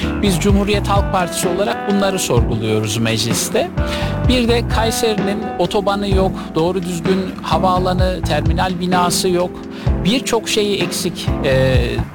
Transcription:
Already playing: A3 B3 D4 E4
0.00 D2 F#3 A3 B3 D4 E4, closed hi-hat
0.26 G1, closed hi-hat
0.49 kick, closed hi-hat
0.73 B1
0.96 G1 D4, kick, closed hi-hat
1.20 E4, snare, closed hi-hat
1.43 A3 B3 D4 F#4 G4, snare, closed hi-hat
1.67 B3, closed hi-hat
1.90 closed hi-hat
2.14 closed hi-hat
2.36 G1 F#3 A3 B3 D4 E4, kick, closed hi-hat
2.84 closed hi-hat
3.07 closed hi-hat
3.30 snare, closed hi-hat
3.54 closed hi-hat
3.76 D2 F#3 A3 B3 D4 E4, kick, closed hi-hat
4.01 G1, closed hi-hat
4.24 kick, closed hi-hat
4.48 B1
4.71 G1 B3, kick, closed hi-hat
4.95 closed hi-hat
5.17 A3 B3 D4 F#4 G4, snare, closed hi-hat
5.42 B3, closed hi-hat
5.65 closed hi-hat
5.89 closed hi-hat
6.10 F1 F3 G3 A3 C4 E4, kick, closed hi-hat
6.59 closed hi-hat
6.83 closed hi-hat
7.06 snare, closed hi-hat
7.29 closed hi-hat
7.51 C2 F3 G3 A3 C4 E4, closed hi-hat
7.76 F1, closed hi-hat
7.99 kick, closed hi-hat
8.23 A1
8.46 F1, kick, closed hi-hat
8.70 snare, closed hi-hat
8.92 F3 G3 A3 C4 G4, snare, closed hi-hat
9.17 closed hi-hat
9.40 closed hi-hat
9.63 closed hi-hat
9.85 F1 F3 G3 A3 C4 E4, kick, closed hi-hat
10.33 closed hi-hat
10.57 closed hi-hat
10.81 snare, closed hi-hat
11.05 closed hi-hat
11.26 C2 F3 G3 A3 C4 E4, kick, closed hi-hat
11.51 F1, closed hi-hat
11.74 kick, closed hi-hat
11.98 A1, closed hi-hat

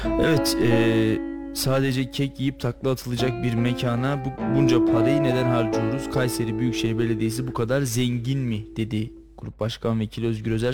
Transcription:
0.03 A2 E4, kick
0.36 C#4
0.71 C#4
3.17 A#2 F4, kick
3.57 C4
3.97 G4
4.38 A2 E3 G3
4.87 C#4 E4
5.30 E4 G4
5.73 C#4 A4
6.16 A4

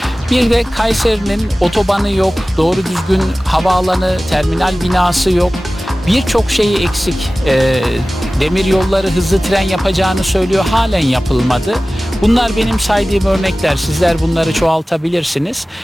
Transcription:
0.03 kick, clap, ride, high conga, maracas
0.17 D#2, mid tom, maracas
0.28 open hi-hat
0.41 F1 D#3, snare, maracas
0.53 F2, kick, ride, maracas
0.66 F1, clap, high conga, maracas
0.77 G#3, open hi-hat
0.90 F2, cross-stick, snare, mid tom, maracas
1.01 D#1 G#3, kick, clap, open hi-hat, ride, maracas
1.14 F3, maracas
1.26 F1 G2, open hi-hat, high conga
1.39 F2, kick, maracas
1.50 F1 F2, kick, ride, maracas
1.63 F3, snare, maracas
1.75 G#1 F2, cross-stick, open hi-hat
1.88 F2, maracas
1.99 kick, clap, ride, high conga, maracas
2.12 D#2, mid tom, maracas
2.24 open hi-hat
2.37 F1 D#3, snare, maracas
2.48 F2, kick, ride, maracas
2.61 high conga, maracas
2.72 F3, snare, mid tom, open hi-hat
2.85 cross-stick, snare, clap, maracas
2.97 F2, clap, open hi-hat, ride, maracas
3.10 C2 D#3, maracas
3.21 F2, clap, open hi-hat, high conga
3.35 maracas
3.45 F1 F2 G#3 D#4 F4 C5, kick, ride, maracas
3.59 F3, snare, maracas
3.70 G#1 F2, cross-stick, open hi-hat
3.83 F2, maracas
3.94 kick, clap, ride, high conga, maracas
4.08 D#2, mid tom, maracas
4.19 open hi-hat
4.32 F1 D#3, snare, maracas
4.43 F2 G#4, kick, ride, maracas
4.56 F1, clap, high conga, maracas
4.67 G#3, open hi-hat
4.81 F2, cross-stick, snare, mid tom, maracas
4.92 D#1 G#3, kick, clap, open hi-hat, ride, maracas
5.05 F3, maracas
5.16 F1 G2, open hi-hat, high conga
5.29 F2, kick, maracas
5.40 F1 F2, kick, ride, maracas
5.54 F3, snare, maracas
5.65 G#1 F2, cross-stick, open hi-hat
5.78 F2, maracas
5.89 kick, clap, ride, high conga, maracas
6.03 D#2, mid tom, maracas
6.14 open hi-hat
6.27 F1 D#3, snare, maracas
6.38 F2, kick, ride, maracas
6.51 high conga, maracas
6.63 G#3, mid tom, open hi-hat
6.76 F1 F2, cross-stick, snare, clap, maracas
6.87 G#3, kick, clap, open hi-hat, ride, maracas
7.00 F3, maracas
7.11 G2, open hi-hat, high conga
7.24 F2, kick, maracas
7.36 F1 F2, kick, ride, maracas
7.49 F3, snare, maracas
7.60 G#1 F2, cross-stick, open hi-hat
7.73 F2, maracas
7.84 kick, clap, ride, high conga, maracas
7.97 D#2, mid tom, maracas
8.09 open hi-hat
8.22 F1 D#3, snare, maracas
8.33 F2, kick, ride, maracas
8.46 F1, clap, high conga, maracas
8.58 G#3, open hi-hat
8.71 F2, cross-stick, snare, mid tom, maracas
8.82 D#1 G#3, kick, clap, open hi-hat, ride, maracas
8.95 F3, maracas
9.06 F1 G2, open hi-hat, high conga
9.20 F2, kick, maracas
9.31 F1 F2, kick, ride, maracas
9.44 F3, snare, maracas
9.55 G#1 F2, cross-stick, open hi-hat
9.68 F2, maracas
9.79 kick, clap, ride, high conga, maracas
9.93 D#2, mid tom, maracas
10.04 open hi-hat
10.17 F1 D#3, snare, maracas
10.28 F2, kick, ride, maracas
10.42 high conga, maracas
10.53 G#3, mid tom, open hi-hat
10.66 G#1 F2, cross-stick, snare, clap, maracas
10.77 G#3, kick, clap, open hi-hat, ride, maracas
10.91 C2 F3, maracas
11.01 G2, open hi-hat, high conga
11.15 F2, kick, maracas
11.26 F1 F2 A#4, kick, ride, maracas
11.39 F3, snare, maracas
11.50 G#1 F2, cross-stick, open hi-hat
11.63 F2, maracas
11.74 kick, clap, ride, high conga, maracas
11.88 D#2, mid tom, maracas
11.99 open hi-hat
12.12 F1 D#3, snare, maracas
12.23 F2 G#4, kick, ride, maracas
12.37 F1, clap, high conga, maracas
12.48 G#3, open hi-hat
12.61 G2, cross-stick, snare, mid tom, maracas
12.72 D#1 G#3, kick, clap, open hi-hat, ride, maracas
12.85 F3, maracas
12.97 F1 G2, open hi-hat, high conga
13.10 F2, kick, maracas
13.21 F1 F2, kick, ride, maracas
13.34 F3, snare, maracas
13.45 G#1 F2, cross-stick, open hi-hat
13.59 F2, maracas
13.70 kick, clap, ride, high conga, maracas
13.83 D#2, mid tom, maracas
13.94 open hi-hat
14.07 F1 D#3, snare, maracas
14.18 F2, kick, ride, maracas
14.32 high conga, maracas
14.43 G#3, mid tom, open hi-hat
14.56 F1 G2, cross-stick, snare, clap, maracas

